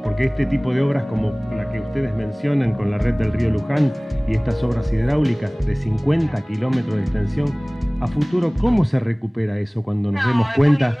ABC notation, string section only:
X:1
M:4/4
L:1/8
Q:"Swing 16ths" 1/4=81
K:Gb
V:1 name="String section"
[A,GBd]8 | [E,DFA]6- [E,DFA] [G,_Fc]- | [G,_Fc]8 |]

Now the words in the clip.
Porque este tipo de obras como la que ustedes mencionan con la red del río Luján y estas obras hidráulicas de 50 kilómetros de extensión, a futuro, ¿cómo se recupera eso cuando nos demos cuenta?